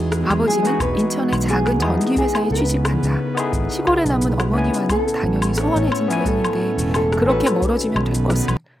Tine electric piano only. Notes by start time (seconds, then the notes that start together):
Already playing: B3 D#4 F#4 G#4
0.62 G#3 B3 D#4
0.67 F#4
1.80 B3 D#4 E4
1.85 G#4
3.35 B3 D#4 E4
3.40 G#4
4.53 B3 C#4 E4
4.58 G#5
6.08 B3 C#4 E4
6.12 G#5
7.26 C#4 D#4 F#4
7.30 A4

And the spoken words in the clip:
아버지는 인천의 작은 전기회사에 취직한다. 시골에 남은 어머니와는 당연히 소원해진 모양인데 그렇게 멀어지면 될 것을